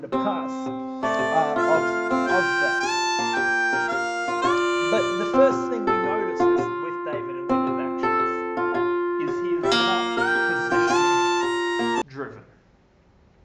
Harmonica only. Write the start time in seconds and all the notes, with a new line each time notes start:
1.03 D5
1.58 F5
2.09 F5
2.27 G5
2.80 A5
3.35 G5
3.88 F5
4.42 D5
9.64 F5
10.18 G5
10.70 G5
10.87 A5
11.42 A#5
11.96 A5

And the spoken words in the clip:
to pass uh, of, of that. But the first thing we notice with, with David and with his actions is he is not position driven.